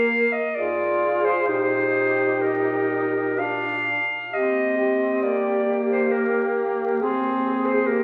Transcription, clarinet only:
0.00 0.34 F5 medium
0.32 0.57 D#5 soft
0.56 1.26 D5 medium
1.25 1.47 C5 medium
1.48 2.43 C5 medium
2.41 3.41 A#4 soft
3.39 4.35 F5 medium
4.33 5.22 D#5 soft
5.22 5.74 D5 soft
5.91 6.13 C5 soft
6.12 6.73 A#4 soft
7.00 7.67 G#4 soft
7.66 7.88 C5 soft
7.86 8.04 A#4 medium

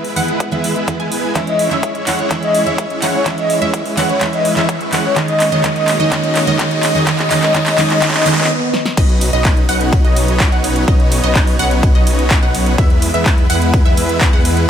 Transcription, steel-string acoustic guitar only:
0.16 0.27 E3 medium
0.16 0.27 G#3 medium
0.16 0.28 B3 medium
0.16 0.28 E4 medium
0.51 0.70 E3 loud
0.51 0.70 G#3 medium
0.51 0.70 B3 medium
0.51 0.70 E4 loud
0.87 1.05 E3 medium
0.87 1.06 G#3 medium
0.87 1.06 B3 medium
0.87 1.06 E4 loud
1.35 1.68 E3 medium
1.35 1.68 G#3 medium
1.35 1.68 C#4 medium
1.35 1.69 E4 loud
1.71 1.89 E3 medium
1.71 1.89 G#3 medium
1.71 1.89 C#4 medium
1.71 1.89 E4 medium
2.06 2.18 E3 medium
2.06 2.18 G#3 medium
2.06 2.18 C#4 medium
2.06 2.18 E4 medium
2.30 2.63 E3 medium
2.30 2.63 G#3 medium
2.30 2.64 C#4 medium
2.30 2.64 E4 loud
2.66 2.84 E3 medium
2.66 2.84 G#3 medium
2.66 2.84 C#4 medium
2.66 2.85 E4 medium
3.02 3.13 E3 medium
3.02 3.13 G#3 medium
3.02 3.13 C#4 medium
3.02 3.14 E4 medium
3.25 3.59 E3 medium
3.25 3.59 G#3 medium
3.25 3.59 C#4 medium
3.25 3.59 E4 medium
3.61 3.79 E3 medium
3.61 3.79 G#3 medium
3.61 3.80 C#4 medium
3.61 3.80 E4 medium
3.97 4.08 E3 medium
3.97 4.08 G#3 medium
3.97 4.09 C#4 medium
3.97 4.09 E4 medium
4.21 4.54 E3 medium
4.21 4.54 G#3 medium
4.21 4.54 C#4 medium
4.21 4.54 E4 loud
4.56 4.74 E3 medium
4.56 4.75 G#3 medium
4.56 4.75 C#4 medium
4.56 4.75 E4 medium
4.92 5.03 E3 medium
4.92 5.04 G#3 medium
4.92 5.04 C#4 medium
4.92 5.04 E4 medium
5.16 5.49 D#3 medium
5.16 5.49 G#3 medium
5.16 5.49 C#4 medium
5.16 5.50 D#4 loud
5.51 5.62 D#3 medium
5.51 5.62 G#3 medium
5.51 5.62 C#4 medium
5.51 5.62 D#4 medium
5.63 5.97 D#3 loud
5.63 5.97 G#3 medium
5.63 5.97 C#4 medium
5.63 5.97 D#4 loud
5.99 6.09 D#3 medium
5.99 6.10 G#3 medium
5.99 6.10 C#4 medium
5.99 6.10 D#4 medium
6.11 6.44 D#3 loud
6.11 6.44 G#3 medium
6.11 6.45 C#4 medium
6.11 6.45 D#4 loud
6.47 6.57 D#3 medium
6.47 6.57 G#3 medium
6.47 6.57 C#4 medium
6.47 6.58 D#4 medium
6.59 6.92 D#3 medium
6.59 6.92 G#3 medium
6.59 6.92 C#4 medium
6.59 6.92 D#4 loud
6.94 7.05 D#3 medium
6.94 7.05 G#3 medium
6.94 7.05 C#4 medium
6.94 7.05 D#4 loud
7.06 7.29 D#3 loud
7.06 7.29 G#3 medium
7.06 7.29 C#4 medium
7.06 7.29 D#4 loud
7.30 7.52 D#3 medium
7.30 7.53 G#3 medium
7.30 7.53 C#4 medium
7.30 7.53 D#4 loud
7.54 7.76 D#3 medium
7.54 7.76 G#3 medium
7.54 7.77 C#4 medium
7.54 7.77 D#4 loud
7.78 8.00 D#3 loud
7.78 8.00 G#3 medium
7.78 8.00 C#4 medium
7.78 8.01 D#4 loud
8.01 8.24 D#3 loud
8.01 8.24 G#3 medium
8.01 8.24 C#4 medium
8.01 8.24 D#4 loud
8.25 8.48 D#3 loud
8.25 8.48 G#3 medium
8.25 8.48 C#4 medium
8.25 8.48 D#4 loud

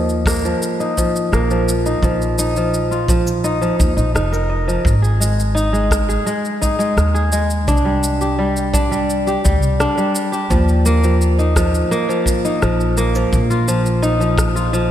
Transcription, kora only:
0.00 0.44 F3 medium
0.00 0.26 A#3 medium
0.00 0.80 D#4 medium
0.26 1.32 A#3 medium
0.45 0.96 F3 medium
0.80 1.86 D#4 medium
0.98 1.50 F3 medium
1.33 3.26 A#3 medium
1.51 2.03 F3 medium
1.86 2.38 D#4 medium
2.04 2.56 F3 medium
2.39 3.44 D#4 medium
2.57 3.08 F3 medium
2.91 4.42 F4 medium
3.09 3.60 F3 medium
3.44 3.79 D#4 medium
3.61 4.66 F3 medium
3.79 3.96 D#4 medium
3.97 4.14 D#4 medium
4.15 5.54 D#4 medium
4.32 5.60 A#4 medium
4.50 5.57 D#5 medium
4.68 4.91 F3 medium
5.02 6.08 G#4 medium
5.20 5.72 G#3 medium
5.55 6.61 D#4 medium
5.73 6.25 G#3 medium
6.09 7.14 G#4 medium
6.26 6.77 G#3 medium
6.61 7.74 D#4 medium
6.79 7.31 G#3 medium
7.14 7.91 G#4 medium
7.33 7.73 G#3 medium
7.68 8.73 D4 medium
7.85 8.37 G3 medium
8.21 9.27 G4 medium
8.39 8.90 G3 medium
8.73 9.80 D4 medium
8.91 9.43 G3 medium
9.27 10.32 G4 medium
9.44 9.96 G3 medium
9.80 11.45 D4 loud
9.97 10.55 G3 medium
10.32 11.73 G4 medium
10.50 11.03 F3 medium
10.86 11.91 A#3 loud
11.04 11.55 F3 medium
11.39 12.44 D#4 medium
11.56 12.08 F3 medium
11.91 12.97 A#3 loud
12.09 12.61 F3 medium
12.45 14.02 D#4 medium
12.62 13.14 F3 medium
12.98 14.90 A#3 loud
13.16 13.38 F3 medium
13.50 14.55 F4 medium
13.68 14.19 F3 medium
14.02 14.90 D#4 loud
14.20 14.72 F3 medium
14.55 14.90 F4 medium
14.73 14.90 F3 medium

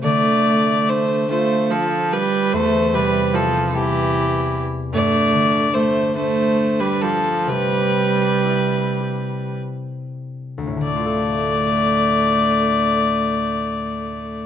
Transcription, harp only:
0.00 2.58 D3 medium
0.00 0.99 E4 medium
0.46 3.79 A3 soft
0.89 3.68 D4 medium
1.31 2.59 F4 medium
2.53 4.98 E2 medium
2.94 4.98 C3 medium
3.33 5.94 E4 medium
3.74 4.98 G3 medium
4.92 7.51 G2 medium
5.33 7.51 D3 medium
5.74 9.07 A3 medium
6.15 8.95 D4 medium
7.46 10.86 C3 medium
7.94 10.86 G3 soft
8.45 11.02 E4 medium
9.00 11.36 G4 medium
10.58 14.46 D2 soft
10.67 14.46 A2 soft
10.77 14.46 D3 soft
10.87 14.46 A3 soft
10.96 14.46 F4 soft
11.06 14.46 A4 medium

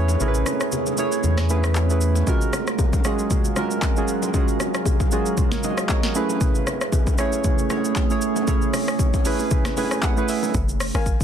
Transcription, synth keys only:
0.00 0.20 A3 medium
0.00 0.21 C#4 medium
0.00 0.21 E4 medium
0.00 0.21 G#4 medium
0.00 0.28 B4 medium
0.00 0.99 C#5 loud
0.20 0.83 A3 medium
0.20 0.84 C#4 medium
0.20 0.84 E4 medium
0.20 0.84 G#4 medium
0.20 0.28 A#4 medium
0.28 0.87 B4 medium
0.98 1.40 A3 medium
0.98 1.40 C#4 medium
0.98 1.41 E4 medium
0.98 1.41 G#4 medium
0.98 1.41 C#5 medium
1.50 1.81 A3 medium
1.50 1.81 C#4 medium
1.50 1.81 E4 medium
1.50 1.82 G#4 medium
1.50 1.82 B4 loud
1.90 2.20 A3 medium
1.90 2.20 C#4 medium
1.90 2.21 E4 medium
1.90 2.21 G#4 medium
1.90 2.21 B4 medium
2.27 2.90 G#3 medium
2.27 2.91 C#4 medium
2.27 2.91 F4 medium
2.27 2.91 F#4 medium
2.27 2.91 A#4 medium
3.05 3.47 G#3 medium
3.05 3.47 C#4 medium
3.05 3.48 F4 medium
3.05 3.48 F#4 medium
3.05 3.48 G#4 medium
3.57 3.88 G#3 medium
3.57 3.88 C#4 medium
3.57 3.88 F4 medium
3.57 3.89 F#4 medium
3.57 3.89 A#4 loud
3.97 4.27 G#3 medium
3.97 4.27 C#4 medium
3.97 4.28 F4 medium
3.97 4.28 F#4 medium
3.97 4.28 G#4 medium
4.34 4.97 G#3 medium
4.34 4.97 C#4 medium
4.34 4.98 F4 medium
4.34 4.98 F#4 medium
4.34 4.98 G#4 medium
5.12 5.54 G#3 medium
5.12 5.54 C#4 medium
5.12 5.38 F4 medium
5.12 5.38 F#4 medium
5.12 5.38 G#4 medium
5.53 5.64 A#4 medium
5.53 5.63 C#5 medium
5.64 5.88 D#5 medium
5.90 6.03 A#4 medium
5.90 6.03 C#5 medium
6.04 6.29 F#4 medium
6.04 6.28 A#4 medium
6.15 6.98 A3 medium
6.15 6.99 C#4 medium
6.15 6.99 E4 medium
6.15 6.99 G#4 medium
6.15 6.99 B4 loud
7.19 7.61 A3 medium
7.19 7.61 C#4 medium
7.19 7.61 E4 medium
7.19 7.61 G#4 medium
7.19 7.62 C#5 medium
7.70 8.02 A3 medium
7.70 8.02 C#4 medium
7.70 8.02 E4 medium
7.70 8.02 G#4 medium
7.70 8.02 C#5 medium
8.10 8.41 A3 medium
8.10 8.41 C#4 medium
8.10 8.41 E4 medium
8.10 8.41 G#4 medium
8.10 8.41 C#5 medium
8.48 9.11 A3 medium
8.48 9.11 C#4 medium
8.48 9.11 E4 medium
8.48 9.11 G#4 medium
8.48 9.12 C#5 medium
9.25 9.68 A3 medium
9.25 9.68 C#4 medium
9.25 9.68 E4 medium
9.25 9.68 G#4 medium
9.25 9.68 B4 medium
9.77 10.08 A3 medium
9.77 10.09 C#4 medium
9.77 10.09 E4 medium
9.77 10.09 G#4 medium
9.77 10.09 B4 medium
9.77 10.01 G#5 medium
10.03 10.27 F#5 medium
10.17 10.47 A3 medium
10.17 10.48 C#4 medium
10.17 10.48 E4 medium
10.17 10.48 G#4 medium
10.17 10.48 B4 medium
10.29 10.53 E5 medium

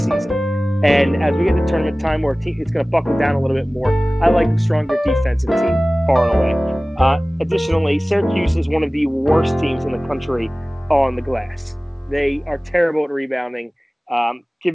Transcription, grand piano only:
0.00 0.25 F3 medium
0.00 0.25 A3 medium
0.00 0.26 A#3 medium
0.00 0.26 D4 medium
0.00 0.13 A4 medium
0.11 0.16 D5 medium
0.30 1.33 C5 medium
0.88 1.48 F3 medium
0.88 1.48 G3 soft
0.88 1.48 A#3 soft
0.88 1.49 D4 medium
1.30 2.44 A4 medium
1.47 1.84 F#3 medium
1.47 1.85 A3 medium
1.47 1.85 C4 medium
1.47 1.85 E4 medium
3.05 3.23 G#3 medium
3.05 3.23 A#3 medium
3.05 3.24 C#4 medium
3.05 3.24 E4 medium
3.85 4.89 A4 medium
4.25 4.43 A3 medium
4.25 4.43 A#3 medium
4.25 4.43 D4 medium
4.25 4.43 F4 medium
4.90 5.08 D5 medium
5.08 5.17 C5 medium
5.47 5.65 G3 medium
5.47 5.66 A#3 medium
5.47 5.66 D4 medium
5.47 5.66 F4 medium
5.51 6.09 E5 medium
6.16 7.04 D5 loud
6.31 6.73 F#3 medium
6.31 6.74 A3 soft
6.31 6.74 C4 medium
6.31 6.74 E4 medium
7.01 7.11 C5 medium
7.52 8.44 A#4 medium
8.22 8.44 G#3 medium
8.22 8.44 A#3 medium
8.22 8.44 C#4 soft
8.22 8.45 E4 medium
9.26 12.73 F2 medium
9.26 12.75 F3 medium
9.26 12.76 A3 soft
9.26 12.76 G4 medium
9.32 12.75 F4 medium

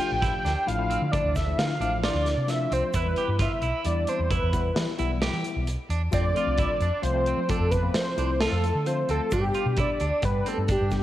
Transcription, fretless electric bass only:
0.12 0.30 A1 medium
0.45 0.54 D2 medium
0.68 0.96 A1 medium
1.02 1.21 D3 medium
1.24 1.53 D2 medium
1.58 1.77 D3 medium
1.80 2.09 A1 medium
2.14 2.33 D2 medium
2.37 2.66 C3 medium
2.71 2.81 C2 medium
2.94 3.13 E2 medium
3.28 3.47 G2 medium
3.62 3.72 B1 medium
3.85 4.04 E2 medium
4.19 4.38 E2 medium
4.42 4.71 E2 medium
4.76 4.86 E3 medium
4.99 5.28 B1 medium
5.33 5.43 E3 medium
5.56 5.75 B1 medium
5.89 6.09 E2 medium
6.13 6.32 F2 medium
6.46 6.66 C2 medium
6.80 6.90 F2 medium
7.03 7.32 C2 loud
7.37 7.57 F3 medium
7.59 7.88 F2 medium
7.95 8.14 F3 medium
8.17 8.46 C2 medium
8.52 8.71 F2 medium
8.75 9.03 D3 medium
9.09 9.18 D2 medium
9.32 9.51 G2 medium
9.66 9.85 B2 medium
10.01 10.10 D2 medium
10.23 10.42 G2 medium
10.58 10.77 G2 medium
10.81 11.03 G2 medium

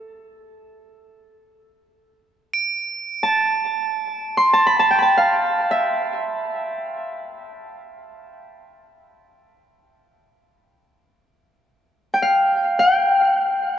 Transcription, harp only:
0.00 1.30 A4 medium
3.23 4.53 A5 medium
4.37 4.73 C6 medium
4.53 4.79 A5 medium
4.67 4.98 B5 medium
4.79 5.02 A5 medium
4.91 6.46 G5 medium
4.98 6.47 A5 medium
4.98 6.34 B5 medium
5.17 5.77 F5 medium
5.71 9.26 E5 medium
12.14 12.79 G5 medium
12.22 13.78 F5 medium
12.79 13.78 G5 medium

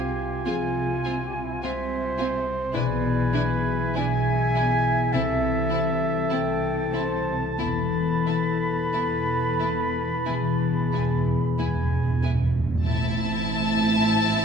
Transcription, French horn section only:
0.45 0.92 F3 medium
0.45 0.93 G#4 medium
2.73 3.92 E3 medium
2.73 3.91 G#4 medium
3.96 5.10 E3 medium
3.96 5.10 G#4 medium
5.13 7.55 E3 medium
5.13 7.57 A4 medium
7.58 10.10 E3 medium
7.58 10.10 A4 medium
10.27 12.48 E3 medium
10.27 12.52 G#4 medium

